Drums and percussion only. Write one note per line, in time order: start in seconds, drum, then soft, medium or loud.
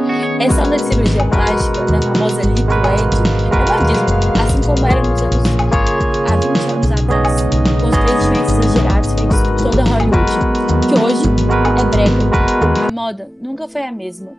0.50 kick loud
0.50 shaker soft
0.65 open hi-hat soft
0.78 shaker medium
0.92 open hi-hat medium
0.92 shaker soft
1.06 snare loud
1.06 shaker soft
1.20 open hi-hat soft
1.20 low woodblock medium
1.33 kick loud
1.33 shaker medium
1.47 open hi-hat medium
1.47 shaker soft
1.60 kick medium
1.60 shaker soft
1.74 open hi-hat soft
1.88 shaker medium
2.02 open hi-hat medium
2.02 shaker soft
2.15 snare loud
2.15 shaker soft
2.29 open hi-hat soft
2.43 shaker medium
2.57 open hi-hat medium
2.57 shaker soft
2.70 shaker soft
2.84 open hi-hat soft
2.84 low woodblock medium
2.98 shaker medium
3.12 open hi-hat medium
3.12 shaker soft
3.25 snare loud
3.25 shaker soft
3.39 open hi-hat soft
3.53 kick loud
3.53 shaker medium
3.67 open hi-hat medium
3.67 shaker soft
3.80 shaker soft
3.94 snare soft
3.94 open hi-hat soft
4.08 shaker medium
4.22 open hi-hat medium
4.22 shaker soft
4.35 snare loud
4.35 shaker soft
4.49 kick loud
4.49 open hi-hat soft
4.63 shaker medium
4.77 open hi-hat medium
4.77 shaker soft
4.90 kick loud
4.90 shaker soft
5.04 open hi-hat soft
5.18 shaker medium
5.32 open hi-hat medium
5.32 shaker soft
5.45 snare loud
5.45 shaker soft
5.59 open hi-hat soft
5.59 low woodblock medium
5.73 kick loud
5.73 shaker medium
5.87 open hi-hat medium
5.87 shaker soft
6.00 kick medium
6.00 shaker soft
6.14 open hi-hat soft
6.28 shaker medium
6.42 open hi-hat medium
6.42 shaker soft
6.55 snare loud
6.55 shaker soft
6.69 open hi-hat soft
6.83 shaker medium
6.97 open hi-hat medium
6.97 shaker soft
7.11 shaker soft
7.25 open hi-hat soft
7.25 low woodblock medium
7.38 shaker medium
7.52 open hi-hat medium
7.52 shaker soft
7.66 snare loud
7.66 shaker soft
7.79 open hi-hat soft
7.93 kick loud
7.93 shaker medium
8.08 open hi-hat medium
8.08 shaker medium
8.21 shaker soft
8.35 snare soft
8.35 open hi-hat soft
8.48 shaker medium
8.62 open hi-hat medium
8.62 shaker soft
8.76 snare loud
8.76 shaker soft
8.90 kick loud
8.90 open hi-hat soft
9.03 shaker medium
9.18 open hi-hat medium
9.18 shaker soft
9.31 kick loud
9.31 high bongo soft
9.31 shaker soft
9.45 open hi-hat soft
9.58 high conga medium
9.58 shaker medium
9.72 open hi-hat medium
9.72 high bongo medium
9.72 low conga medium
9.72 shaker soft
9.86 snare medium
9.86 shaker soft
10.00 open hi-hat soft
10.00 high conga medium
10.00 low woodblock medium
10.13 kick loud
10.13 shaker medium
10.27 open hi-hat medium
10.27 high bongo soft
10.27 shaker soft
10.41 kick medium
10.41 shaker soft
10.55 open hi-hat soft
10.68 high bongo medium
10.68 high conga medium
10.68 shaker medium
10.82 open hi-hat soft
10.82 shaker soft
10.96 snare loud
10.96 shaker soft
11.09 open hi-hat soft
11.23 high bongo medium
11.23 low conga medium
11.23 shaker medium
11.38 open hi-hat medium
11.38 low conga medium
11.38 shaker soft
11.51 shaker soft
11.65 open hi-hat soft
11.65 high bongo medium
11.65 low woodblock medium
11.79 shaker medium
11.93 open hi-hat medium
11.93 low conga medium
11.93 shaker soft
12.06 snare medium
12.06 shaker soft
12.20 open hi-hat soft
12.20 high bongo medium
12.20 high conga medium
12.34 kick loud
12.34 shaker medium
12.48 open hi-hat medium
12.48 shaker soft
12.62 high bongo medium
12.62 shaker soft
12.75 snare soft
12.75 open hi-hat soft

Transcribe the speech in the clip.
Essa onda de cirurgia plástica, da famosa lip LED, é modismo, assim como era nos anos há 20 anos atrás, com os preenchimentos exagerados feitos por toda Hollywood, que hoje é brega. A moda nunca foi a mesma.